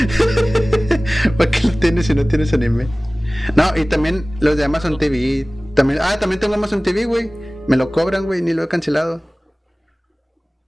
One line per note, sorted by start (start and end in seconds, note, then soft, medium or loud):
0.00 2.35 A1 medium
0.00 2.36 A2 medium
0.00 2.40 G#3 medium
0.00 2.37 E4 medium
0.00 2.41 G#4 medium
0.00 2.38 C#5 medium
2.34 8.30 A1 medium
2.34 8.30 A2 medium
2.34 8.30 F4 medium
3.44 8.30 G#4 medium
5.22 8.30 D5 medium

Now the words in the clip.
¿Para qué lo tienes si no tienes anime? No, y también los de Amazon TV. También, ah, también tengo Amazon TV, güey. Me lo cobran, güey, ni lo he cancelado.